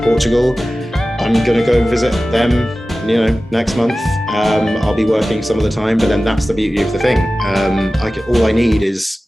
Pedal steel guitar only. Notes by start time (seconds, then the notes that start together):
0.03 A4 F5
0.18 D5
0.93 D5 G5
1.18 D5 G5
1.34 D5 G5
1.58 A4 F5
1.72 A4 F5
1.96 A4 F5
2.11 A4 D5
2.34 A4 D5
2.50 A4 D5
2.76 C5
3.90 A5
4.28 C6
4.43 G5
4.67 D5
4.82 D5
7.00 A5
7.40 C6
7.55 G5
7.78 D5
7.94 C5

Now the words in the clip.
Portugal. I'm gonna go visit them. You know, next month. Um, I'll be working some of the time, but then that's the beauty of the thing. Um, I can, all I need is